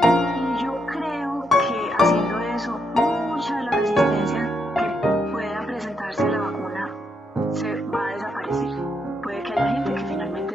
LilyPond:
<<
  \new Staff \with { instrumentName = "Upright piano" } { \time 2/4 \key des \major \tempo 4 = 58 <bes' f'' bes''>4. <des'' des'''>8 | <d'' bes'' d'''>4 <bes' f'' bes''>8. <aes' aes''>16 | <des' bes' des''>8. <f' f''>16 <ees' bes' ees''>4 | <des' aes' des''>4 r8 bes'8 |
aes'4 f''4 | }
  \new Staff \with { instrumentName = "Upright piano" } { \clef bass \time 2/4 \key des \major <bes,, f des'>2 | <bes,, f aes bes>2 | <ees, ees ges bes>4 <ees, ees g des'>4 | <aes, f aes>4 <aes, ees aes c'>4 |
des,16 f16 des'16 f'16 des,16 g16 ees'16 g'16 | }
>>